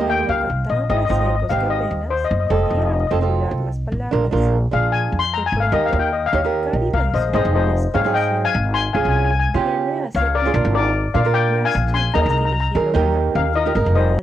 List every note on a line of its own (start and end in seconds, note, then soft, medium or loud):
0.00 0.21 D#2 medium
0.00 0.47 A#3 medium
0.00 0.47 D#4 medium
0.00 0.48 G4 medium
0.10 0.30 G5 loud
0.29 0.47 C#2 medium
0.29 0.67 F5 medium
0.50 0.68 C2 medium
0.69 0.87 A#1 medium
0.69 0.89 D#5 medium
0.90 1.06 G#1 medium
0.90 1.02 C4 medium
0.90 1.03 D#4 medium
0.90 1.03 G#4 medium
0.90 0.96 D#5 medium
0.97 1.04 D#5 medium
1.05 1.34 C4 medium
1.05 1.10 D#5 medium
1.10 1.43 G#1 medium
1.10 1.34 D#4 medium
1.10 1.35 F4 medium
1.10 1.18 D#5 medium
1.19 1.25 D#5 medium
1.26 1.34 D#5 medium
1.35 1.43 D#5 medium
1.49 1.83 G#1 medium
1.49 1.99 C4 medium
1.49 1.99 D#4 medium
1.49 2.00 G4 medium
1.49 1.70 F5 medium
1.70 2.12 D#5 medium
1.91 2.23 D#2 medium
2.10 2.23 C5 medium
2.25 2.31 D#5 medium
2.31 2.47 F#1 medium
2.31 2.39 D#5 medium
2.40 2.46 D#5 medium
2.47 2.67 F1 medium
2.47 2.87 C4 medium
2.47 2.87 F4 medium
2.47 2.54 D#5 medium
2.51 2.88 A4 medium
2.51 2.62 D#5 medium
2.63 2.69 D#5 soft
2.70 3.04 F1 medium
2.70 2.77 D#5 medium
2.78 2.84 D#5 soft
2.85 2.91 D#5 medium
2.93 2.99 D#5 soft
3.00 3.06 D#5 medium
3.07 3.44 F1 medium
3.07 3.17 C4 medium
3.07 3.18 F4 medium
3.07 3.14 D#5 medium
3.12 3.18 A4 medium
3.21 3.69 C4 medium
3.21 3.70 F4 medium
3.21 3.70 A4 medium
3.51 3.84 C2 medium
3.92 4.08 A1 medium
4.11 4.29 A#1 medium
4.11 4.24 D4 medium
4.11 4.25 F4 medium
4.11 4.25 A#4 medium
4.31 4.65 A#1 medium
4.31 4.56 D4 medium
4.31 4.57 F4 medium
4.31 4.57 A#4 loud
4.71 5.06 A#1 medium
4.71 5.21 D4 medium
4.71 5.21 F4 medium
4.71 5.21 G#4 medium
4.71 4.93 F5 medium
4.92 5.20 G#5 loud
5.12 5.45 F2 medium
5.19 5.33 C6 loud
5.34 5.46 A#5 medium
5.46 5.52 G#5 loud
5.52 5.69 G#1 medium
5.60 5.72 F5 medium
5.72 5.89 D#2 loud
5.72 6.09 D#4 medium
5.72 6.09 G4 medium
5.72 6.10 A#4 medium
5.72 5.79 D#5 medium
5.86 6.00 F5 medium
5.93 6.26 D#2 loud
5.99 6.13 G5 medium
6.13 6.25 D#5 medium
6.26 6.64 F5 medium
6.33 6.66 D#2 medium
6.33 6.39 D#4 medium
6.33 6.40 G4 medium
6.33 6.40 C#5 medium
6.44 6.92 D#4 medium
6.44 6.92 G4 medium
6.44 6.93 A#4 medium
6.73 6.90 A#1 medium
6.93 7.12 C2 medium
6.93 7.12 A#4 medium
6.93 7.14 F5 medium
7.13 7.32 A#1 medium
7.13 7.33 C5 medium
7.13 7.33 D#5 medium
7.33 7.42 G#1 loud
7.33 7.70 C4 medium
7.33 7.71 D#4 medium
7.33 7.71 G#4 medium
7.33 7.53 C5 medium
7.33 7.54 D#5 medium
7.45 7.85 F1 medium
7.55 7.92 C5 medium
7.55 7.92 D#5 medium
7.94 8.44 G#2 medium
7.94 8.00 C4 medium
7.94 8.01 D#4 medium
7.94 8.01 G#4 medium
7.94 8.13 C#5 medium
7.94 8.13 F5 medium
8.04 8.52 C4 medium
8.04 8.53 D#4 medium
8.04 8.53 G#4 medium
8.14 8.43 D#5 medium
8.14 8.46 G5 medium
8.45 8.72 F5 medium
8.45 8.73 G#5 loud
8.55 8.87 G#1 loud
8.74 8.92 G#5 medium
8.74 8.93 C6 loud
8.93 9.03 C#2 loud
8.93 9.31 C#4 medium
8.93 9.31 F4 medium
8.93 9.31 G#4 medium
8.93 9.02 F5 medium
8.93 9.01 G#5 medium
9.02 9.46 C2 medium
9.02 9.08 G#5 medium
9.09 9.16 G#5 medium
9.17 9.23 G#5 medium
9.25 9.30 G#5 medium
9.31 9.38 G#5 medium
9.39 9.47 G#5 medium
9.54 10.04 C#3 medium
9.54 10.03 C#4 medium
9.54 10.03 F4 medium
9.54 10.04 G4 medium
10.15 10.47 C#2 loud
10.15 10.34 C#5 medium
10.15 10.34 F5 medium
10.35 10.72 A#4 medium
10.35 10.72 D5 medium
10.45 10.51 C#4 medium
10.45 10.51 F4 medium
10.45 10.52 G#4 medium
10.54 10.63 A#1 loud
10.54 10.91 D4 medium
10.54 10.91 F4 medium
10.54 10.92 A#4 medium
10.65 11.05 G#1 loud
10.75 11.12 A#4 medium
10.75 11.13 D5 medium
11.14 11.64 A#2 medium
11.14 11.21 D4 medium
11.14 11.21 F4 medium
11.14 11.22 A#4 medium
11.14 11.33 D5 medium
11.14 11.35 F5 medium
11.25 11.73 D4 medium
11.25 11.73 F4 medium
11.25 11.73 A#4 medium
11.34 11.63 D5 medium
11.34 11.66 G5 loud
11.65 11.93 F5 medium
11.65 11.93 G#5 loud
11.75 12.08 A#1 loud
11.94 12.13 G#5 medium
11.94 12.13 C6 loud
12.14 12.24 D#2 medium
12.14 12.51 D#4 medium
12.14 12.51 G#4 medium
12.14 12.51 A#4 medium
12.14 12.22 D#5 medium
12.14 12.21 A#5 loud
12.22 12.66 C2 medium
12.22 12.29 A#5 medium
12.30 12.37 A#5 medium
12.38 12.44 A#5 medium
12.45 12.51 A#5 medium
12.53 12.59 A#5 medium
12.60 12.67 A#5 medium
12.75 12.91 D#3 medium
12.75 12.92 D#4 medium
12.75 12.94 G#4 medium
12.75 12.95 A#4 medium
12.94 13.28 D#2 loud
12.94 13.51 D#4 medium
12.94 13.51 G4 medium
12.94 13.52 A#4 loud
13.35 13.68 D#2 loud
13.35 13.45 A#4 medium
13.35 13.45 F5 medium
13.55 13.93 A#4 medium
13.55 13.94 D#5 medium
13.65 13.71 D#4 medium
13.65 13.72 G4 medium
13.65 13.72 A#4 medium
13.75 13.84 G#1 medium
13.75 14.11 D#4 medium
13.75 14.12 G#4 medium
13.75 14.12 A#4 medium
13.86 14.19 F1 medium
13.95 14.19 C5 medium
13.95 14.19 D#5 medium